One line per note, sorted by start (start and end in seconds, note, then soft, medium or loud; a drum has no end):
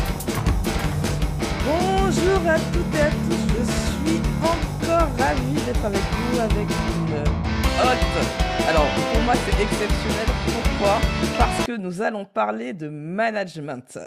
0.08 0.24 G1 medium
0.08 0.25 G2 medium
0.08 0.25 D3 medium
0.08 kick medium
0.08 open hi-hat soft
0.26 0.44 G1 medium
0.26 0.44 G2 medium
0.26 0.44 D3 medium
0.26 snare loud
0.46 0.63 G1 medium
0.46 0.63 G2 medium
0.46 0.63 D3 medium
0.46 kick loud
0.46 open hi-hat soft
0.64 0.82 G1 medium
0.64 0.82 G2 medium
0.64 0.83 D3 medium
0.64 0.83 G3 medium
0.64 snare loud
0.75 kick medium
0.83 1.00 G1 medium
0.83 1.00 G2 medium
0.83 1.01 D3 medium
0.83 kick medium
0.83 open hi-hat medium
1.02 1.20 G1 medium
1.02 1.18 G2 medium
1.02 1.19 D3 medium
1.02 snare loud
1.20 1.38 G1 medium
1.20 1.38 G2 medium
1.20 1.38 D3 medium
1.20 kick loud
1.20 open hi-hat medium
1.39 1.58 G1 medium
1.39 1.58 G2 medium
1.39 1.57 D3 medium
1.39 1.58 G3 medium
1.39 snare medium
1.50 kick medium
1.58 1.76 D2 medium
1.58 1.77 D3 medium
1.58 1.77 F#3 medium
1.58 1.77 A3 medium
1.58 1.78 D4 medium
1.58 kick medium
1.58 open hi-hat soft
1.78 1.95 D2 medium
1.78 1.96 D3 medium
1.78 1.95 F#3 medium
1.78 1.96 A3 medium
1.78 snare loud
1.98 2.14 D2 medium
1.98 2.15 D3 medium
1.98 2.15 F#3 medium
1.98 2.14 A3 medium
1.98 kick loud
1.98 open hi-hat medium
2.17 2.33 D2 medium
2.17 2.34 D3 medium
2.17 2.35 F#3 medium
2.17 2.35 A3 medium
2.17 2.34 D4 medium
2.17 snare loud
2.26 kick medium
2.36 2.52 D2 medium
2.36 2.52 D3 medium
2.36 2.53 F#3 medium
2.36 2.53 A3 medium
2.36 kick medium
2.36 open hi-hat medium
2.55 2.71 D2 medium
2.55 2.71 D3 medium
2.55 2.71 F#3 medium
2.55 2.72 A3 medium
2.55 snare medium
2.73 2.90 D2 medium
2.73 2.90 D3 medium
2.73 2.90 F#3 medium
2.73 2.91 A3 medium
2.73 kick loud
2.73 open hi-hat soft
2.92 3.08 D2 medium
2.92 3.10 D3 medium
2.92 3.10 F#3 medium
2.92 3.11 A3 medium
2.92 3.10 D4 medium
2.92 snare medium
3.02 kick medium
3.11 3.28 D2 medium
3.11 3.28 D3 medium
3.11 3.28 F#3 medium
3.11 3.28 A3 medium
3.11 kick medium
3.11 open hi-hat soft
3.30 3.47 D2 medium
3.30 3.47 D3 medium
3.30 3.47 F#3 medium
3.30 3.47 A3 medium
3.30 snare loud
3.49 3.65 D2 medium
3.49 3.66 D3 medium
3.49 3.66 F#3 medium
3.49 3.66 A3 medium
3.49 kick loud
3.49 open hi-hat soft
3.68 3.85 D2 medium
3.68 3.85 D3 medium
3.68 3.86 F#3 medium
3.68 3.86 A3 medium
3.68 3.86 D4 medium
3.68 snare loud
3.77 kick medium
3.87 4.03 D2 medium
3.87 4.04 D3 medium
3.87 4.04 F#3 medium
3.87 4.04 A3 medium
3.87 kick medium
3.87 open hi-hat medium
4.06 4.22 D2 medium
4.06 4.23 D3 medium
4.06 4.23 F#3 medium
4.06 4.22 A3 medium
4.06 snare loud
4.23 4.41 D2 medium
4.23 4.41 D3 medium
4.23 4.42 F#3 medium
4.23 4.41 A3 medium
4.23 kick medium
4.23 open hi-hat medium
4.43 4.60 G1 medium
4.43 4.60 G2 medium
4.43 4.61 D3 medium
4.43 4.61 G3 medium
4.43 snare medium
4.53 kick medium
4.62 4.79 G1 medium
4.62 4.79 G2 medium
4.62 4.79 D3 medium
4.62 kick medium
4.62 open hi-hat medium
4.81 4.98 G1 medium
4.81 4.97 G2 medium
4.81 4.98 D3 medium
4.81 snare loud
4.99 5.16 G1 medium
4.99 5.16 G2 medium
4.99 5.16 D3 medium
4.99 kick loud
4.99 open hi-hat medium
5.18 5.35 G1 medium
5.18 5.35 G2 loud
5.18 5.36 D3 medium
5.18 5.37 G3 medium
5.18 snare loud
5.28 kick medium
5.37 5.54 G1 medium
5.37 5.54 G2 medium
5.37 5.54 D3 medium
5.37 kick medium
5.37 open hi-hat medium
5.56 5.73 G1 medium
5.56 5.73 G2 medium
5.56 5.74 D3 medium
5.56 snare medium
5.75 5.91 G1 medium
5.75 5.92 G2 medium
5.75 5.92 D3 medium
5.75 kick medium
5.75 open hi-hat medium
5.93 6.11 G#1 medium
5.93 6.12 G2 medium
5.93 6.12 D3 medium
5.93 6.12 G3 medium
5.93 snare loud
6.03 kick medium
6.12 6.29 A1 medium
6.12 6.30 A2 medium
6.12 6.31 E3 medium
6.12 6.31 A3 medium
6.12 kick medium
6.12 open hi-hat soft
6.31 6.48 A1 medium
6.31 6.49 A2 medium
6.31 6.49 E3 medium
6.31 snare medium
6.50 6.67 A1 medium
6.50 6.68 A2 medium
6.50 6.68 E3 medium
6.50 kick loud
6.50 open hi-hat soft
6.70 6.87 A1 medium
6.70 6.88 A2 medium
6.70 6.88 E3 medium
6.70 6.88 A3 medium
6.70 snare loud
6.79 kick medium
6.88 7.05 A1 medium
6.88 7.06 A2 medium
6.88 7.06 E3 medium
6.88 kick medium
6.88 snare medium
7.07 7.24 A1 medium
7.07 7.24 A2 medium
7.07 7.25 E3 medium
7.07 high tom medium
7.25 7.42 A1 medium
7.25 7.43 A2 medium
7.25 7.43 E3 medium
7.25 kick loud
7.25 mid tom medium
7.44 7.61 B1 medium
7.44 7.62 A2 medium
7.44 7.63 E3 medium
7.44 7.63 A3 medium
7.44 floor tom medium
7.63 7.77 C2 loud
7.63 7.82 C3 medium
7.63 7.84 G3 loud
7.63 7.83 C4 loud
7.63 7.82 C4 medium
7.63 7.84 E4 loud
7.63 7.84 C5 medium
7.63 kick loud
7.63 crash loud
7.63 crash medium
7.82 7.96 C2 medium
7.82 8.01 C3 medium
7.82 8.02 G3 medium
7.82 8.03 C4 medium
7.82 8.18 E4 medium
7.82 8.03 E4 medium
7.82 8.17 E5 loud
7.82 snare loud
8.02 8.27 C2 medium
8.02 8.20 C3 medium
8.02 8.22 G3 medium
8.02 8.21 C4 medium
8.02 8.21 E4 medium
8.02 kick loud
8.02 crash medium
8.21 8.39 C3 medium
8.21 8.39 G3 medium
8.21 8.40 C4 medium
8.21 8.41 E4 medium
8.21 snare loud
8.40 8.65 G1 medium
8.40 8.57 C3 loud
8.40 8.58 G3 loud
8.40 8.59 C4 loud
8.40 8.59 E4 loud
8.40 8.57 F#4 medium
8.40 8.60 F#5 loud
8.40 kick loud
8.40 crash medium
8.58 8.76 C3 medium
8.58 8.77 G3 medium
8.58 8.77 C4 medium
8.58 8.77 E4 medium
8.58 8.78 E4 loud
8.58 8.78 E5 medium
8.58 snare loud
8.77 9.02 G2 medium
8.77 8.95 C3 medium
8.77 8.96 G3 medium
8.77 8.96 C4 medium
8.77 8.95 D4 medium
8.77 8.97 E4 loud
8.77 8.95 D5 medium
8.77 kick loud
8.77 crash medium
8.96 9.14 C3 loud
8.96 9.14 G3 medium
8.96 9.14 C4 medium
8.96 9.15 E4 loud
8.96 9.16 C5 medium
8.96 snare loud
9.14 9.27 G1 loud
9.14 9.32 G2 medium
9.14 9.32 D3 loud
9.14 9.33 G3 medium
9.14 9.34 B3 loud
9.14 9.21 D4 medium
9.14 9.35 D4 loud
9.14 9.22 D5 loud
9.14 kick loud
9.14 crash medium
9.33 9.46 G1 medium
9.33 9.51 G2 medium
9.33 9.51 D3 medium
9.33 9.52 G3 medium
9.33 9.69 B3 medium
9.33 9.52 B3 loud
9.33 9.54 D4 medium
9.33 9.70 B4 medium
9.33 snare loud
9.52 9.77 G1 medium
9.52 9.69 G2 medium
9.52 9.70 D3 medium
9.52 9.71 G3 loud
9.52 9.71 B3 loud
9.52 9.71 D4 loud
9.52 kick loud
9.52 crash medium
9.70 9.88 G2 medium
9.70 9.89 D3 medium
9.70 9.89 G3 medium
9.70 9.90 B3 medium
9.70 9.90 D4 loud
9.70 snare loud
9.89 10.14 D2 loud
9.89 10.07 G2 medium
9.89 10.07 D3 loud
9.89 10.08 G3 loud
9.89 10.09 B3 loud
9.89 10.09 D4 loud
9.89 kick loud
9.89 crash medium
10.09 10.26 G2 medium
10.09 10.27 D3 medium
10.09 10.28 G3 medium
10.09 10.28 B3 medium
10.09 10.29 D4 medium
10.09 snare loud
10.27 10.52 C#2 loud
10.27 10.44 G2 medium
10.27 10.45 D3 medium
10.27 10.45 G3 medium
10.27 10.46 B3 medium
10.27 10.46 D4 loud
10.27 kick loud
10.27 crash medium
10.45 10.63 G2 medium
10.45 10.61 D3 medium
10.45 10.63 G3 medium
10.45 10.64 B3 loud
10.45 10.64 D4 loud
10.45 snare loud
10.63 10.78 D2 loud
10.63 10.81 D3 loud
10.63 10.81 F#3 loud
10.63 10.83 A3 loud
10.63 10.83 D4 loud
10.63 10.71 C#5 loud
10.63 kick loud
10.63 crash medium
10.67 10.72 C#4 medium
10.83 10.96 D2 medium
10.83 10.99 D3 medium
10.83 11.00 F#3 medium
10.83 11.02 A3 medium
10.83 11.01 D4 loud
10.83 11.19 E4 medium
10.83 11.19 E5 loud
10.83 snare loud
11.00 11.28 D2 medium
11.00 11.18 D3 medium
11.00 11.18 F#3 medium
11.00 11.20 A3 medium
11.00 11.19 D4 loud
11.00 kick loud
11.00 crash medium
11.19 11.38 D3 medium
11.19 11.38 F#3 medium
11.19 11.39 A3 loud
11.19 11.40 D4 loud
11.19 snare loud
11.23 11.40 D3 medium
11.23 11.41 D4 medium
11.35 11.57 D3 loud
11.35 11.40 E5 medium
11.40 11.65 A1 loud
11.40 11.57 F#3 loud
11.40 11.58 A3 loud
11.40 11.58 D4 loud
11.40 11.58 F#4 medium
11.40 11.59 F#5 medium
11.40 kick loud
11.40 crash medium
11.58 11.66 D3 medium
11.58 11.66 F#3 medium
11.58 11.66 A3 loud
11.58 11.66 D4 medium
11.58 11.66 E4 medium
11.58 11.66 E5 medium
11.58 snare loud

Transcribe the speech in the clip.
Bonjour à toutes et à tous, je suis encore ravie d'être avec vous avec une hôte alors, pour moi, c'est exceptionnel. Pourquoi? Parce que nous allons parler de management.